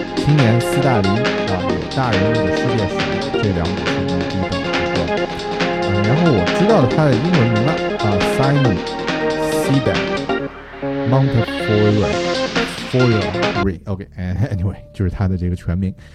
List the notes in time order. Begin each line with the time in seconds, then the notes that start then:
Already playing: F1 C3 F3 G#3 D#4 G#4
0.07 tambourine
0.17 G#3 C4 D#4 G4, snare, ride, tambourine
0.29 snare, tambourine
0.39 F3, snare, clap, ride, tambourine
0.51 kick, tambourine
0.60 A#1, ride, tambourine
0.73 snare, tambourine
0.82 F3, kick, ride, tambourine
0.94 G#3, tambourine
1.04 F4, ride, tambourine
1.16 G#3, ride, tambourine
1.26 snare, clap, ride, tambourine
1.38 snare, tambourine
1.48 D#3, ride, tambourine
1.60 C4, kick, tambourine
1.69 D#1 C#3 D#3 G3 A#3 C#4 F4 G4, kick, ride, tambourine
1.82 snare, tambourine
1.91 ride, tambourine
2.03 snare, tambourine
2.13 D#3, snare, clap, ride, tambourine
2.25 tambourine
2.35 G1, kick, ride, tambourine
2.47 tambourine
2.56 C#2 D#3, ride, tambourine
2.69 G3, snare, tambourine
2.78 D#1 D#4, kick, ride, tambourine
2.90 G3, tambourine
3.00 snare, clap, ride, tambourine
3.12 snare, tambourine
3.21 C#3, ride, tambourine
3.33 A#3 C#4 F4 G4, kick, tambourine
3.43 C#2 C#3 G#3 F4 G#4, kick, ride, tambourine
3.55 tambourine
3.65 snare, ride, tambourine
3.77 snare, tambourine
3.87 C#3, snare, clap, ride, tambourine
3.99 kick, tambourine
4.08 F2, ride, tambourine
4.20 snare, tambourine
4.30 C#3, kick, ride, tambourine
4.43 F3, tambourine
4.52 C#4, kick, ride, tambourine
4.64 F3, snare, tambourine
4.74 snare, clap, ride, tambourine
4.86 kick, ride, tambourine
4.95 F2 C3, snare, ride, tambourine
5.08 G#3, ride, tambourine
5.17 F1 D#3 F3 C4 F4, kick, ride, tambourine
5.29 snare, tambourine
5.39 ride, tambourine
5.51 snare, tambourine
5.61 F3, snare, clap, ride, tambourine
5.73 tambourine
5.82 A#1, kick, ride, tambourine
5.95 tambourine
6.04 D#1 F3, ride, tambourine
6.16 G#3, snare, tambourine
6.26 F1 F4, kick, ride, tambourine
6.38 G#3, tambourine
6.47 snare, clap, ride, tambourine
6.60 snare, tambourine
6.69 D#3, ride, tambourine
6.81 G#3 C4 D#4 G4, kick, tambourine
6.90 F1 F3 G#3 C4 D#4 G4, kick, ride, tambourine
7.03 tambourine
7.12 G#3 C4 D#4 G4, snare, ride, tambourine
7.25 snare, tambourine
7.34 F3, snare, clap, ride, tambourine
7.46 kick, tambourine
7.56 A#1, ride, tambourine
7.68 snare, tambourine
7.77 F3, kick, ride, tambourine
7.90 G#3, tambourine
7.99 F4, ride, tambourine
8.11 G#3, ride, tambourine
8.21 snare, clap, ride, tambourine
8.33 snare, tambourine
8.43 D#3, ride, tambourine
8.55 C4, kick, tambourine
8.65 D#1 D#3 A#3 C#4 F4 G4 A#4, kick, ride, tambourine, riser
8.77 snare, tambourine
8.87 ride, tambourine
8.99 snare, tambourine
9.08 D#3, snare, clap, ride, tambourine
9.21 tambourine
9.30 G1, kick, ride, tambourine
9.42 tambourine
9.52 C#2 D#3, ride, tambourine
9.64 G3, snare, tambourine
9.74 D#1 D#4, kick, ride, tambourine
9.86 G3, tambourine
9.95 snare, clap, ride, tambourine
10.07 snare, tambourine
10.17 C#3, ride, tambourine
10.29 A#3 C#4 F4 G4, kick, tambourine
10.39 C#3
10.82 C#3
11.26 C#3
11.38 F3
11.48 C#4
11.60 F3
11.91 C3
12.03 G#3
12.13 F1 F3, kick, crash, ride, tambourine, downlifter
12.25 snare, tambourine
12.34 C4, ride, tambourine
12.46 snare, tambourine
12.56 A#3, snare, clap, ride, tambourine
12.69 tambourine
12.78 A#1, kick, ride, tambourine
12.90 tambourine
12.99 D#1 F4, ride, tambourine
13.12 snare, tambourine
13.21 F1 G#3, kick, ride, tambourine
13.34 F3, tambourine
13.43 G#3, snare, clap, ride, tambourine
13.55 F4, snare, tambourine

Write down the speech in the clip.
《青年斯大林》啊，有《大人物的世界史》这两本书，那么第一本我读过了，啊，然后我知道了他的英文名了啊，Simon。Seaback Montefiore Fiore，OK，Anyway， 就是它的这个全名。